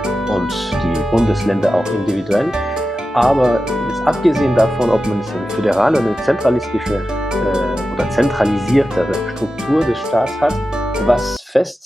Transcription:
Already playing: G1 D5
0.03 B2 D3 G3 B3 G4 B4, cowbell, high conga, claves, maracas
0.27 B4, high conga
0.49 D3 G3 B3 G4 A4, cowbell, high conga, maracas
0.72 E1 D4 G#4, cowbell, high conga, low conga, claves, maracas
0.95 muted nylon-string guitar stroke, cowbell, high conga, maracas
1.17 G#1 D3 G#3 B3 E4 B4, high conga, maracas
1.40 A1 D3 G#3 B3 E4, cowbell, high conga, claves, maracas
1.62 D3 G#3 B3 E4 C5, cowbell, high conga, maracas
1.85 E3 A3 C4 E4, cowbell, high conga, maracas
2.08 E4, cowbell, high conga, maracas
2.30 E3 A3 C4 E4 G4, cowbell, high conga, claves, maracas
2.53 D2 D4, cowbell, high conga, maracas
2.76 A4, muted nylon-string guitar stroke, cowbell, high conga, maracas
2.98 A3 D4 F4, high conga, claves
3.21 G1 D3 A3 D4 F4 A4, cowbell, high conga, maracas
3.44 A3 D4 F4 D5, high conga, maracas
3.67 B2 D3 G3 B3 G4 B4, cowbell, high conga, claves, maracas
3.90 B4, high conga
4.12 D3 G3 B3 G4 A4, cowbell, high conga, maracas
4.35 E1 D4 G#4, cowbell, high conga, low conga, claves, maracas
4.59 muted nylon-string guitar stroke, cowbell, high conga, low conga, maracas
4.81 D3 G#3 B3 E4 B4, high conga, maracas
5.03 A1 D3 G#3 B3 E4, cowbell, high conga, claves, maracas
5.26 D3 G#3 B3 E4 C5, cowbell, maracas
5.49 E3 A3 C4 E4, cowbell, high conga, maracas
5.72 E4, cowbell, high conga, maracas
5.95 E3 A3 C4 E4 G4, cowbell, high conga, claves, maracas
6.18 D2 D4, cowbell, high conga, maracas
6.40 A4, muted nylon-string guitar stroke, cowbell, high conga, maracas
6.63 A3 D4 F4, high conga, claves
6.86 G1 D3 A3 D4 F4 A4, cowbell, high conga, maracas
7.09 A3 D4 F4 D5, high conga, maracas
7.31 B2 D3 G3 B3 G4 B4, cowbell, high conga, claves, maracas
7.54 B4, high conga, maracas
7.76 D3 G3 B3 G4 A4, cowbell, high conga, maracas
7.99 E1 D4 G#4, cowbell, high conga, low conga, claves, maracas
8.22 muted nylon-string guitar stroke, cowbell, high conga, low conga, maracas
8.45 D3 G#3 B3 E4 B4, high conga, maracas
8.68 A1 D3 G#3 B3 E4, cowbell, high conga, claves, maracas
8.90 D3 G#3 B3 E4 C5, cowbell, high conga, maracas
9.13 E3 A3 C4 E4, cowbell, high conga, maracas
9.36 E4, cowbell, high conga, maracas
9.58 E3 A3 C4 E4 G4, cowbell, high conga, claves, maracas
9.81 D2 D4, cowbell, high conga, maracas
10.04 A4, muted nylon-string guitar stroke, cowbell, high conga, maracas
10.26 A3 D4 F4, high conga, claves, maracas
10.49 G1 D3 A3 D4 F4 A4, cowbell, high conga, maracas
10.72 A3 D4 F4 D5, high conga, maracas
10.94 B2 D3 G3 B3 G4 B4, cowbell, high conga, claves, maracas
11.17 B4, high conga, maracas

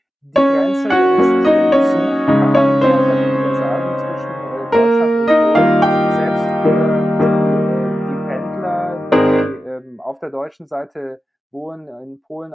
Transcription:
0.36 C#4 C#5
0.90 F#4 F#5
1.18 F#3 A#3 C#4
1.45 D#4 D#5
1.72 C#4 C#5
2.27 C#3 G#3 D#4
2.55 C#4 C#5
2.81 C4 C5
4.72 A#3 A#4
5.28 D#4 D#5
5.55 D#3 G3 A#3 F4 F5
5.82 G4 G5
6.65 D#3 G3 A#3
7.19 D#3 G3 A#3
9.12 G#1 C4 D#4 G#4 A#4

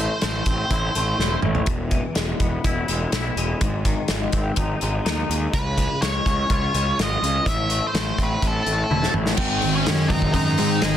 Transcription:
Already playing: A2 A3 C5
0.22 A1 A3 C5, snare, closed hi-hat
0.46 A1 C4, kick, closed hi-hat
0.71 A1 E4, kick, closed hi-hat
0.95 A1 A3, closed hi-hat
1.19 E1 E4, snare
1.42 A1 A3, mid tom
1.55 floor tom
1.66 E1 E2, kick, closed hi-hat
1.91 E3, kick, closed hi-hat
2.15 E1 G#3, snare, closed hi-hat
2.40 E1 B3, kick, closed hi-hat
2.64 E1 E4, kick, closed hi-hat
2.88 E1 G#3, closed hi-hat
3.12 B1 E4, snare, closed hi-hat
3.36 E1 G#3, closed hi-hat
3.61 G#1 G#2, kick, closed hi-hat
3.85 D#3, kick, closed hi-hat
4.08 G#1 G#3, snare, closed hi-hat
4.32 G#1 C4, kick, closed hi-hat
4.56 G#1 D#4, kick, closed hi-hat
4.81 G#1 G#3, closed hi-hat
5.05 D#2 D#4, snare, closed hi-hat
5.29 D#2 G#3, closed hi-hat
5.52 C#2 C#3 B4, kick, closed hi-hat
5.77 G#3, kick, closed hi-hat
6.01 C#2 G#3 C#5, snare, closed hi-hat
6.26 C#2 C#4, kick, closed hi-hat
6.50 C#2 F4 C#5, kick, closed hi-hat
6.74 C#2 G#3, closed hi-hat
6.99 G#1 F4 D#5, snare, closed hi-hat
7.22 C#2 G#3, closed hi-hat
7.45 A1 A2 E5, kick, closed hi-hat
7.70 A3, closed hi-hat
7.87 C5
7.94 A1 A3, snare, closed hi-hat
8.18 A1 C4, kick, closed hi-hat
8.23 B4
8.42 A1 E4, kick, closed hi-hat
8.47 A4
8.66 A1 A3, closed hi-hat
8.90 E1 E4, high tom
9.03 snare
9.14 A1 A3, mid tom
9.26 snare
9.37 G#1 G#2 D#3 G#3 C4 C5, kick, crash
9.62 G#1 G#2 D#3 C4, open hi-hat
9.75 C#4 C#5
9.86 F#2 G#2 D#3 G#3, snare, open hi-hat
10.08 F#1 G#2 D#3 C4 D#4 D#5, kick, open hi-hat
10.22 kick
10.33 F#2 G#2 D#3 D#4 D#5, kick, open hi-hat
10.58 G#2 D#3 C4, open hi-hat
10.82 G#1 G#2 D#3 G#4, snare, open hi-hat

